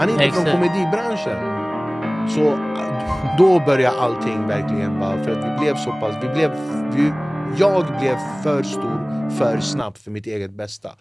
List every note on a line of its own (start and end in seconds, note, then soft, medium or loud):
0.00 1.97 D#1 medium
0.00 1.98 D#2 medium
0.00 1.72 A#2 medium
0.00 0.12 D#4 medium
0.00 0.27 G4 medium
0.18 0.42 A#4 medium
0.33 0.57 D#5 medium
0.48 0.73 G5 medium
0.63 0.88 A#5 loud
0.79 1.04 G5 medium
0.94 1.19 A#5 medium
1.10 1.35 D#5 medium
1.26 1.50 A#4 medium
1.42 1.66 G4 medium
1.57 1.81 D#4 medium
1.72 1.96 A#2 medium
1.87 2.02 D#4 medium
2.02 4.45 A1 medium
2.17 2.42 A2 medium
2.33 2.57 D#4 medium
2.48 2.73 G4 medium
2.63 2.88 C5 medium
2.78 3.03 D#5 medium
2.94 3.19 G5 medium
3.09 3.34 C6 loud
3.26 3.50 G5 medium
3.41 3.65 C6 medium
3.56 3.80 D#5 medium
3.71 3.96 C5 medium
3.86 4.11 G4 medium
4.02 4.27 D#4 medium
4.18 4.43 A2 medium
4.32 4.49 D#4 medium
4.49 6.95 D2 medium
4.64 4.89 A2 medium
4.80 5.05 D4 medium
4.96 5.21 F#4 medium
5.11 5.36 C5 medium
5.27 5.52 D5 medium
5.43 5.67 F#5 medium
5.58 5.83 C6 medium
5.74 5.98 F#5 medium
5.89 6.14 C6 medium
6.05 6.30 D5 medium
6.21 6.46 C5 medium
6.36 6.61 F#4 medium
6.52 6.77 D4 medium
6.69 6.94 A2 medium
6.85 7.00 D4 medium
6.99 8.21 D#1 medium
6.99 8.22 D#2 medium
7.16 7.41 A#2 medium
7.31 7.56 D4 medium
7.47 7.72 G4 medium
7.63 7.88 A#4 medium
7.79 8.03 D5 medium
7.94 8.19 G5 medium
8.09 8.25 A#5 medium
8.25 8.87 C2 medium
8.41 8.66 G2 soft
8.57 8.83 D#4 medium
8.72 8.89 G4 medium
8.88 9.52 D2 medium
9.05 9.32 A2 soft
9.21 9.48 D4 medium
9.37 9.54 F#4 medium
9.53 9.81 G1 medium
9.53 9.81 G2 medium
9.70 9.81 D3 soft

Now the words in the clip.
Han är inte Exakt. från komedibranschen. Mm. Så då började allting verkligen bara, för att vi blev så pass, vi blev, vi, jag blev för stor för snabbt för mitt eget bästa.